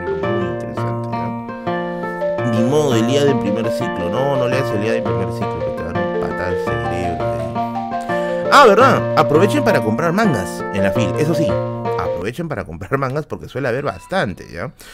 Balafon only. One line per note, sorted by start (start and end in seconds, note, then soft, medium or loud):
0.07 0.25 G4 medium
0.24 1.63 F4 medium
2.21 2.57 D5 medium
2.57 2.75 C5 medium
2.75 3.11 A#4 medium
3.10 3.18 D5 medium
3.28 3.46 A#4 medium
3.46 3.64 C5 medium
3.64 4.00 D5 medium
4.00 4.33 C5 medium
4.35 4.85 D5 medium
4.90 5.07 C5 medium
5.07 5.42 A#4 medium
5.43 5.59 A#4 medium
5.60 5.95 C5 medium
5.96 6.12 C5 medium
6.14 6.50 A4 medium
6.50 6.83 A#4 medium
6.85 7.03 G5 medium
7.03 7.20 F5 medium
7.21 7.39 D5 medium
7.39 7.57 E5 medium
7.58 7.75 F5 medium
7.75 7.93 G5 medium
7.93 8.11 F5 medium
8.11 8.29 D5 medium
8.28 8.45 C5 medium
8.45 8.64 D5 medium
8.64 8.82 C5 medium
8.81 8.88 D5 medium
8.90 8.96 D5 medium
8.97 9.03 D5 medium
9.04 9.09 D5 soft
9.10 9.17 D5 medium
9.18 9.24 D5 soft
9.26 9.32 D5 medium
9.33 9.39 D5 soft
9.40 9.46 D5 medium
9.47 9.53 D5 soft
9.54 9.61 D5 medium
9.63 9.68 D5 medium
9.69 9.76 D5 medium
10.78 10.96 D5 medium
10.96 11.14 C5 medium
11.14 11.32 A#4 medium
11.33 11.41 D5 medium
11.43 11.50 D5 medium
11.51 11.87 C5 loud
11.87 12.03 A#4 medium
12.05 12.22 C5 medium